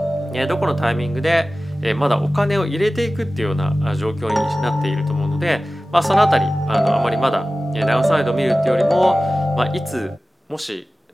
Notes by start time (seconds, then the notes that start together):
Already playing: G2 D3 D5
4.30 A#5
4.36 A5
6.04 A5
6.14 G5
6.75 E5 F5
6.87 F5
7.82 E5
7.92 E5
8.04 D5
8.50 E5
8.67 C5
8.80 D5
8.91 F5
9.03 G5